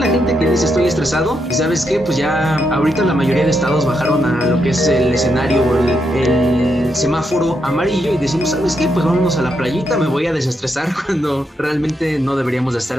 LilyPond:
<<
  \new Staff \with { instrumentName = "Marimba" } { \time 4/4 \key c \minor \tempo 4 = 165 ees''8 r8 bes'8 r8 c''8 r8 ees''8 r8 | ees''8 r8 c''8 r8 d''8 r8 ees''8 r8 | ees''8 r8 c''8 r8 d''8 r8 ees''8 r8 | ees''8 r8 bes'8 r8 c''8 r8 ees''8 r8 |
ees''8 r8 bes'8 r8 c''8 r8 ees''8 r8 | ees''8 r8 c''8 r8 d''8 r8 ees''8 r8 | ees''8 r8 c''8 r8 d''8 r8 ees''8 r8 | }
  \new Staff \with { instrumentName = "Vibraphone" } { \time 4/4 \key c \minor r8 ees''8 r8 ees''8 r8 g'8 r8 c'8 | c'8 r8 c''8 r8 c''8 r8 ees'8 r8 | c'8 r8 c''8 r8 c''8 r8 ees'8 r8 | c'8 r8 ees''8 r8 ees''8 r8 g'8 r8 |
c'8 r8 ees''8 r8 ees''8 r8 g'8 r8 | c'8 r8 c''8 r4. ees'8 r8 | c'8 r8 c''8 r4. ees'8 r8 | }
  \new Staff \with { instrumentName = "Alto flute" } { \time 4/4 \key c \minor g'8 g'8 g'8 g'8 g'8 g'8 g'8 r8 | ees'8 ees'8 ees'8 ees'8 ees'8 ees'8 ees'8 ees'8 | ees'8 ees'8 ees'8 ees'8 ees'8 ees'8 ees'8 r8 | g'8 g'8 g'8 g'8 g'8 g'8 g'8 g'8 |
g'8 g'8 g'8 g'8 g'8 g'8 g'8 r8 | ees'8 ees'8 ees'8 ees'8 ees'8 ees'8 ees'8 ees'8 | ees'8 ees'8 ees'8 ees'8 ees'8 ees'8 ees'8 r8 | }
  \new Staff \with { instrumentName = "Harp" } { \clef bass \time 4/4 \key c \minor <ees g bes c' ees' g'>8 g4 c'8 g8 ees4 bes8 | c'8 ees8 c'8 g8 ees8 d4 f8 | c'8 ees8 c'8 g8 ees8 d4 f8 | ees'8 g8 g'4 g8 ees4 bes8~ |
bes8 g4. g8 ees4 bes8 | c'8 ees8 c'4 ees8 d4 f8 | c'8 ees8 c'4 ees8 d4 f8 | }
  \new Staff \with { instrumentName = "Cello" } { \clef bass \time 4/4 \key c \minor ees,1 | c,1~ | c,1 | ees,1~ |
ees,1 | c,1~ | c,1 | }
>>